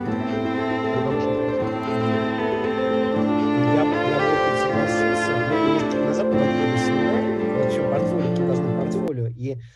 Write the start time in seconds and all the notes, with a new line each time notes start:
0.06 A2 A3 C4 E4 A4
0.20 E4 E5
0.33 A4 C5
0.45 E4 E5
0.58 A4
0.71 E4 E5
0.83 A4 A5
0.96 G4 C5
1.10 D4 A4
1.22 C5 A5
1.36 A3 C5
1.48 C5
1.61 A2 C4 A4
1.75 E4 E5
1.87 A4 C5
2.00 E4 E5
2.13 A4
2.26 E4 E5
2.38 B3 A4 A5
2.52 G4 C5
2.64 C4 A4
2.77 C5 A5
2.91 A3 C5
3.04 C5
3.15 A2 A3 D4 F4 C5
3.29 F4 A4
3.42 F4 A4
3.55 F4 A4
3.68 D4 A4
3.81 F4 A4
3.94 F4 A4 C5
4.07 F4 G4
4.20 D4 G4 A4
4.34 C5
4.46 A3 F4
4.59 F4 C5
4.73 A2 D4 F4
4.86 F4 A4
4.99 F4 A4
5.12 F4 A4
5.26 D4 A4
5.39 F4 A4
5.53 E4 A4 C5
5.65 C4 G4
5.79 D4 A4
5.92 C5
6.05 A3
6.20 C5
6.31 A2 C4 D4
6.45 F4 A4
6.60 A4
6.72 F4 A4
6.85 D4 A4
6.98 F4 A4
7.12 A3 A4 C5
7.28 G4
7.39 G3 D4 A4
7.53 C5
7.70 A3
7.82 C5
7.95 A2 F3 A3 D4 F4 C5
8.11 F4 A4
8.24 A4
8.39 F4 A4
8.52 D4 A4
8.66 F4 A4
8.81 A4 C5
8.95 G4